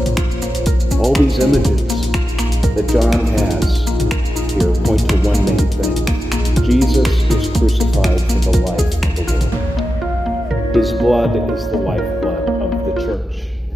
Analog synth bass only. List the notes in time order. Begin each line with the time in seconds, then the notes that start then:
Already playing: A#1
1.54 F1
1.65 A#1
3.62 A#1
5.59 A#1
7.55 A#1
8.78 D#2
9.28 A#1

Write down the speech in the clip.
All these images that John has here point to one main thing Jesus is crucified for the life of the world. His blood is the lifeblood of the church,